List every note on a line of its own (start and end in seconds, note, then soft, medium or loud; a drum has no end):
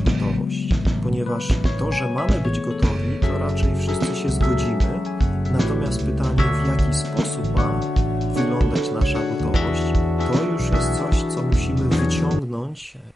0.06 0.35 A1 loud
0.06 1.21 C#3 medium
0.06 1.21 F#3 medium
0.06 1.21 G#3 medium
0.06 1.22 B3 medium
0.06 kick loud
0.06 snare loud
0.06 crash medium
0.71 0.83 A1 loud
0.71 kick loud
0.71 snare loud
0.85 1.14 A1 loud
0.85 kick loud
0.85 snare loud
1.26 1.66 B4 medium
1.50 1.63 A1 loud
1.50 kick loud
1.50 snare loud
1.64 1.93 A1 loud
1.64 1.92 C#5 loud
1.64 kick loud
1.64 snare loud
1.92 2.18 G#5 loud
2.18 2.45 E5 medium
2.29 2.54 A1 loud
2.29 kick loud
2.29 snare loud
2.44 3.19 E3 medium
2.44 3.19 A3 soft
2.44 3.19 B3 medium
2.44 3.19 G#4 medium
2.44 2.71 C#5 medium
2.71 3.19 A4 medium
2.82 3.12 F#1 loud
2.82 kick loud
2.82 snare loud
2.82 crash medium
3.22 3.93 F#1 loud
3.22 5.57 E3 medium
3.22 5.56 F#3 medium
3.22 3.75 F#3 medium
3.22 9.50 A3 medium
3.22 3.75 C#4 medium
3.22 5.57 F#4 medium
3.22 3.75 G#4 medium
3.22 3.75 A4 medium
3.22 3.75 E5 loud
3.22 kick loud
3.22 closed hi-hat medium
3.22 low conga medium
3.49 closed hi-hat soft
3.61 kick medium
3.61 closed hi-hat medium
3.61 muted conga soft
3.87 4.34 F#3 medium
3.87 4.34 C#4 medium
3.87 4.34 G#4 medium
3.87 4.34 A4 medium
3.87 4.35 E5 medium
3.87 snare soft
3.87 closed hi-hat soft
4.00 muted fingered electric bass stroke soft
4.00 snare loud
4.00 closed hi-hat medium
4.00 muted conga soft
4.00 high conga medium
4.28 4.62 C#2 medium
4.28 closed hi-hat soft
4.41 5.59 F#3 medium
4.41 5.59 C#4 medium
4.41 5.59 G#4 medium
4.41 5.60 A4 medium
4.41 4.80 E5 medium
4.41 kick medium
4.41 closed hi-hat medium
4.41 high conga medium
4.65 closed hi-hat soft
4.80 5.04 E5 medium
4.80 kick medium
4.80 closed hi-hat medium
4.80 muted conga soft
5.05 5.19 G#5 medium
5.05 closed hi-hat soft
5.20 5.56 F#1 medium
5.20 5.44 F#5 medium
5.20 kick medium
5.20 closed hi-hat medium
5.20 muted conga soft
5.20 high conga medium
5.45 5.83 E5 medium
5.45 closed hi-hat soft
5.58 5.83 A1 medium
5.58 6.37 C#3 medium
5.58 6.28 A3 medium
5.58 6.37 B3 medium
5.58 6.29 E4 medium
5.58 6.29 G4 medium
5.58 6.37 G4 medium
5.58 6.29 B4 medium
5.58 6.29 C#5 medium
5.58 snare medium
5.58 closed hi-hat medium
5.58 muted conga soft
5.83 5.98 B1 medium
5.83 closed hi-hat soft
5.83 low conga medium
5.99 6.35 C#2 medium
5.99 closed hi-hat medium
5.99 muted conga soft
6.23 snare soft
6.23 closed hi-hat soft
6.38 6.96 D2 medium
6.38 7.42 D3 loud
6.38 9.51 D3 medium
6.38 7.42 D4 loud
6.38 12.39 F#4 medium
6.38 7.43 F#4 loud
6.38 9.51 C#5 medium
6.38 7.43 C#5 loud
6.38 7.43 E5 loud
6.38 kick loud
6.38 closed hi-hat medium
6.38 muted conga soft
6.38 low conga medium
6.65 closed hi-hat soft
6.79 kick medium
6.79 closed hi-hat medium
7.04 snare soft
7.04 closed hi-hat soft
7.17 muted fingered electric bass stroke soft
7.17 snare loud
7.17 closed hi-hat medium
7.17 high conga medium
7.43 7.78 A1 medium
7.43 closed hi-hat soft
7.56 8.26 D3 medium
7.56 8.26 D4 medium
7.56 8.26 F#4 medium
7.56 8.27 C#5 medium
7.56 8.27 F#5 medium
7.56 kick medium
7.56 closed hi-hat medium
7.56 muted conga soft
7.56 high conga medium
7.82 closed hi-hat soft
7.96 8.32 A1 medium
7.96 kick medium
7.96 closed hi-hat medium
7.96 muted conga soft
8.21 closed hi-hat soft
8.36 9.05 D3 medium
8.36 9.05 D4 medium
8.36 8.60 D4 medium
8.36 9.05 F#4 medium
8.36 8.60 G#4 medium
8.36 9.06 C#5 medium
8.36 9.06 F#5 medium
8.36 closed hi-hat medium
8.36 high conga medium
8.61 8.74 C#2 medium
8.61 8.75 E4 medium
8.61 8.75 A4 medium
8.61 kick medium
8.61 closed hi-hat soft
8.75 9.00 F#4 medium
8.75 8.99 B4 medium
8.75 snare loud
8.75 closed hi-hat medium
8.75 muted conga soft
8.99 9.14 C#2 medium
8.99 9.52 G#4 medium
8.99 9.52 C#5 medium
8.99 kick medium
8.99 closed hi-hat soft
8.99 low conga medium
9.14 9.49 D3 medium
9.14 9.49 D4 medium
9.14 9.49 F#4 medium
9.14 9.50 C#5 medium
9.14 9.50 F#5 medium
9.14 open hi-hat soft
9.14 muted conga soft
9.39 9.53 D#2 medium
9.39 closed hi-hat soft
9.54 10.25 E2 loud
9.54 10.06 E3 loud
9.54 11.88 E3 medium
9.54 12.39 F#3 medium
9.54 11.89 D4 medium
9.54 10.06 D4 loud
9.54 10.07 F#4 loud
9.54 10.07 G#4 loud
9.54 10.07 E5 loud
9.54 kick medium
9.54 closed hi-hat medium
9.54 muted conga soft
9.54 low conga medium
9.81 closed hi-hat soft
9.93 kick medium
9.93 closed hi-hat medium
9.93 muted conga soft
10.19 10.65 E3 medium
10.19 10.65 D4 medium
10.19 10.66 F#4 medium
10.19 10.66 G#4 medium
10.19 10.66 E5 medium
10.19 snare soft
10.19 closed hi-hat soft
10.33 muted fingered electric bass stroke soft
10.33 snare loud
10.33 closed hi-hat medium
10.33 high conga medium
10.60 10.94 B1 medium
10.60 closed hi-hat soft
10.72 11.90 E3 medium
10.72 11.90 D4 medium
10.72 11.90 F#4 medium
10.72 11.91 G#4 medium
10.72 11.92 E5 medium
10.72 kick medium
10.72 closed hi-hat medium
10.72 muted conga soft
10.72 high conga medium
10.97 closed hi-hat soft
11.12 kick medium
11.12 closed hi-hat medium
11.12 muted conga soft
11.37 closed hi-hat soft
11.52 11.88 E1 medium
11.52 kick medium
11.52 closed hi-hat medium
11.52 high conga medium
11.77 closed hi-hat soft
11.90 12.14 E2 medium
11.90 12.39 D3 medium
11.90 12.39 E3 medium
11.90 12.39 D4 medium
11.90 12.39 F#4 medium
11.90 12.39 G#4 medium
11.90 12.00 C5 medium
11.90 12.39 C#5 medium
11.90 snare medium
11.90 closed hi-hat medium
11.99 12.39 C#5 medium
12.15 12.33 E2 medium
12.15 closed hi-hat soft
12.15 low conga medium
12.31 12.39 G#1 medium
12.31 closed hi-hat medium
12.31 muted conga soft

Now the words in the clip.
gotowość. Ponieważ to, że mamy być gotowi, to raczej wszyscy się zgodzimy, natomiast pytanie, w jaki sposób ma wyglądać nasza gotowość, to już jest coś, co musimy wyciągnąć,